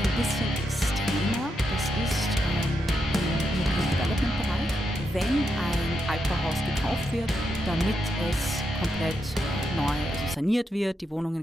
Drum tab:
RD |x-x-x-x-x-x-x-x-|x-x-x-x-x-x-----|x-x-x-x-x-x-x-x-|x-x-x-x-x-x-x-x-|
SD |--------o-------|--------o--o-o--|--------o-------|--------o-------|
T2 |----------------|--------------o-|----------------|----------------|
FT |----------------|---------------o|----------------|----------------|
BD |o-----o-----o---|o-o---o-----o---|o---o---o---o---|o---o---o---o---|

RD |x-x-x-x-x-x-x-x-|
SD |--------o-------|
T2 |----------------|
FT |----------------|
BD |o---o---o---o---|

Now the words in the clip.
ein bisschen extremer. Das ist ähm, im Immobiliendevelopment-Bereich. Wenn ein Altbauhaus gekauft wird, damit es komplett äh, neu, also saniert wird, die Wohnungen